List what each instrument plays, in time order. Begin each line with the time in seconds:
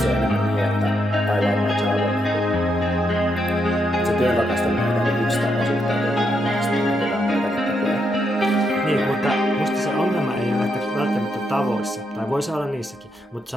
Already playing: clean electric guitar C3 A#3 G4, ambient pad C4 A#4 E5 G5
0.00 picked electric bass C2, clean electric guitar C4
0.26 clean electric guitar G#2, ambient pad C4 G#4 D#5 G#5
0.57 clean electric guitar D#4
0.85 clean electric guitar C4
1.13 clean electric guitar D#4
1.41 clean electric guitar C4
1.69 clean electric guitar G#4
1.97 clean electric guitar C4
2.25 clean electric guitar D#4
2.53 clean electric guitar F2, ambient pad F4
2.81 clean electric guitar C4
3.09 clean electric guitar G#3
3.37 clean electric guitar C4
3.65 clean electric guitar G#3
3.93 clean electric guitar G#4
4.21 clean electric guitar G#3
4.49 clean electric guitar C4
4.77 clean electric guitar A#2, ambient pad C#4 A#4 F5
5.05 clean electric guitar C#4
5.33 clean electric guitar G#3
5.61 clean electric guitar C#4
5.89 clean electric guitar G#3
6.17 clean electric guitar G#4
6.45 clean electric guitar G#3
6.72 clean electric guitar C#4
7.01 ambient pad G#3 C4 D#5 G5, clean electric guitar G#3
7.29 clean electric guitar D#4
7.57 clean electric guitar C4
7.85 clean electric guitar D#4
8.14 clean electric guitar C4
8.41 clean electric guitar G4
8.69 clean electric guitar C4
8.97 clean electric guitar D#4
9.23 clean electric guitar G#3 C4, ambient pad G#3 D#4 C5 G5
9.29 clean electric guitar D#4 G4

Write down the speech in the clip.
se on enemmän niin, että I love my job on niin kuin, että se työn rakastaminen on ikään kuin yksi tapa suhtautua maailmaan ja sitten on niin kuin jotain muitakin tapoja. Ehkä, ehkä Niin, näin. mutta musta se ongelma ei ole ehkä välttämättä tavoissa, tai voi olla niissäkin, mutta se